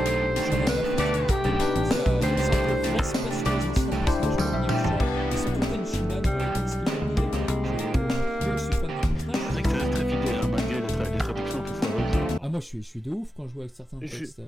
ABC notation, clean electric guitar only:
X:1
M:4/4
L:1/16
Q:1/4=97
K:C
V:1 name="Clean electric guitar"
[^D,A,=DG] z [^D,A,=DG] [^D,A,=DG] z [^D,A,=DG] [^D,A,=DG] z2 [^D,A,=DG] z4 [^D,A,=DG] [^D,A,=DG] | [E,A,DG] z [E,A,DG] [E,A,DG] z [E,A,DG] [E,A,DG] z2 [E,A,DG] z4 [E,A,DG] [E,A,DG] | z [E,B,DG] [E,B,DG] z6 [E,B,DG] z2 [E,B,DG] z2 [_E,_B,CG] | z [_E,_B,CG] [E,B,CG] z6 [E,B,CG] z2 [E,B,CG] z2 [=E,=B,DG] |
z [E,B,DG] [E,B,DG] z6 [E,B,DG] z3 [E,B,DG] [F,A,CG] z |]